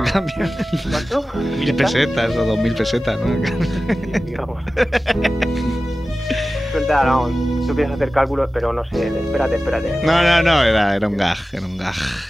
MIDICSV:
0, 0, Header, 1, 5, 480
1, 0, Start_track
1, 0, Key_signature, 4, "major"
1, 0, Tempo, 480000
1, 1339, Time_signature, 4, 2, 24, 8
1, 3244, Tempo, 473934
1, 10891, End_track
2, 0, Start_track
2, 0, Title_t, "Bandoneon"
2, 0, Program_c, 0, 23
2, 0, Note_on_c, 0, 76, 85
2, 806, Note_off_c, 0, 76, 0
2, 10891, End_track
3, 0, Start_track
3, 0, Title_t, "Violin section"
3, 0, Program_c, 1, 48
3, 1323, Note_on_c, 1, 71, 81
3, 2007, Note_off_c, 1, 71, 0
3, 2027, Note_on_c, 1, 73, 98
3, 2277, Note_on_c, 1, 75, 86
3, 2279, Note_off_c, 1, 73, 0
3, 2753, Note_on_c, 1, 73, 89
3, 2761, Note_off_c, 1, 75, 0
3, 2982, Note_off_c, 1, 73, 0
3, 2994, Note_on_c, 1, 73, 81
3, 3221, Note_off_c, 1, 73, 0
3, 3223, Note_on_c, 1, 71, 81
3, 4193, Note_off_c, 1, 71, 0
3, 5177, Note_on_c, 1, 71, 90
3, 6085, Note_off_c, 1, 71, 0
3, 6125, Note_on_c, 1, 75, 98
3, 6596, Note_on_c, 1, 73, 103
3, 6600, Note_off_c, 1, 75, 0
3, 7066, Note_on_c, 1, 71, 85
3, 7075, Note_off_c, 1, 73, 0
3, 8028, Note_off_c, 1, 71, 0
3, 9014, Note_on_c, 1, 73, 94
3, 9930, Note_off_c, 1, 73, 0
3, 9961, Note_on_c, 1, 75, 99
3, 10443, Note_off_c, 1, 75, 0
3, 10448, Note_on_c, 1, 73, 98
3, 10891, Note_off_c, 1, 73, 0
3, 10891, End_track
4, 0, Start_track
4, 0, Title_t, "Nylon-string guitar"
4, 0, Program_c, 2, 24
4, 355, Note_on_c, 2, 47, 59
4, 361, Note_on_c, 2, 52, 73
4, 361, Note_on_c, 2, 55, 70
4, 364, Note_on_c, 2, 59, 64
4, 364, Note_on_c, 2, 64, 71
4, 452, Note_off_c, 2, 47, 0
4, 455, Note_off_c, 2, 52, 0
4, 456, Note_off_c, 2, 55, 0
4, 457, Note_off_c, 2, 59, 0
4, 457, Note_off_c, 2, 64, 0
4, 837, Note_on_c, 2, 47, 57
4, 842, Note_on_c, 2, 52, 64
4, 848, Note_on_c, 2, 55, 62
4, 850, Note_on_c, 2, 59, 65
4, 851, Note_on_c, 2, 64, 69
4, 938, Note_off_c, 2, 47, 0
4, 941, Note_off_c, 2, 52, 0
4, 944, Note_off_c, 2, 55, 0
4, 944, Note_off_c, 2, 59, 0
4, 945, Note_off_c, 2, 64, 0
4, 1330, Note_on_c, 2, 47, 84
4, 1336, Note_on_c, 2, 52, 84
4, 1339, Note_on_c, 2, 56, 81
4, 1351, Note_on_c, 2, 59, 72
4, 1354, Note_on_c, 2, 64, 83
4, 2279, Note_off_c, 2, 47, 0
4, 2283, Note_off_c, 2, 56, 0
4, 2289, Note_off_c, 2, 59, 0
4, 2790, Note_off_c, 2, 52, 0
4, 2790, Note_off_c, 2, 64, 0
4, 3232, Note_on_c, 2, 52, 73
4, 3239, Note_on_c, 2, 54, 80
4, 3250, Note_on_c, 2, 59, 87
4, 3251, Note_on_c, 2, 66, 84
4, 3256, Note_on_c, 2, 68, 86
4, 4192, Note_off_c, 2, 54, 0
4, 4198, Note_off_c, 2, 59, 0
4, 4198, Note_off_c, 2, 66, 0
4, 4201, Note_off_c, 2, 68, 0
4, 4707, Note_off_c, 2, 52, 0
4, 5147, Note_on_c, 2, 47, 86
4, 5155, Note_on_c, 2, 52, 81
4, 5162, Note_on_c, 2, 56, 86
4, 5169, Note_on_c, 2, 59, 91
4, 5176, Note_on_c, 2, 64, 77
4, 6101, Note_off_c, 2, 47, 0
4, 6105, Note_off_c, 2, 52, 0
4, 6108, Note_off_c, 2, 56, 0
4, 6112, Note_off_c, 2, 59, 0
4, 6115, Note_off_c, 2, 64, 0
4, 7060, Note_on_c, 2, 47, 83
4, 7072, Note_on_c, 2, 52, 83
4, 7079, Note_on_c, 2, 59, 80
4, 7084, Note_on_c, 2, 64, 84
4, 7088, Note_on_c, 2, 66, 85
4, 8015, Note_off_c, 2, 47, 0
4, 8021, Note_off_c, 2, 52, 0
4, 8025, Note_off_c, 2, 59, 0
4, 8028, Note_off_c, 2, 64, 0
4, 8030, Note_off_c, 2, 66, 0
4, 8986, Note_on_c, 2, 49, 84
4, 8996, Note_on_c, 2, 56, 87
4, 8998, Note_on_c, 2, 52, 73
4, 9009, Note_on_c, 2, 61, 88
4, 9010, Note_on_c, 2, 64, 88
4, 9948, Note_off_c, 2, 49, 0
4, 9952, Note_off_c, 2, 56, 0
4, 9959, Note_off_c, 2, 61, 0
4, 10466, Note_off_c, 2, 52, 0
4, 10466, Note_off_c, 2, 64, 0
4, 10891, End_track
5, 0, Start_track
5, 0, Title_t, "Upright bass"
5, 0, Program_c, 3, 32
5, 364, Note_on_c, 3, 40, 68
5, 569, Note_off_c, 3, 40, 0
5, 849, Note_on_c, 3, 35, 74
5, 1057, Note_off_c, 3, 35, 0
5, 1341, Note_on_c, 3, 40, 71
5, 2246, Note_off_c, 3, 40, 0
5, 2290, Note_on_c, 3, 33, 72
5, 3196, Note_off_c, 3, 33, 0
5, 3240, Note_on_c, 3, 32, 69
5, 4155, Note_off_c, 3, 32, 0
5, 4205, Note_on_c, 3, 37, 77
5, 5116, Note_off_c, 3, 37, 0
5, 5166, Note_on_c, 3, 35, 73
5, 6072, Note_off_c, 3, 35, 0
5, 6123, Note_on_c, 3, 33, 77
5, 7029, Note_off_c, 3, 33, 0
5, 7073, Note_on_c, 3, 35, 77
5, 7984, Note_off_c, 3, 35, 0
5, 8036, Note_on_c, 3, 35, 72
5, 8951, Note_off_c, 3, 35, 0
5, 8992, Note_on_c, 3, 37, 77
5, 9912, Note_off_c, 3, 37, 0
5, 9952, Note_on_c, 3, 37, 77
5, 10870, Note_off_c, 3, 37, 0
5, 10891, End_track
0, 0, End_of_file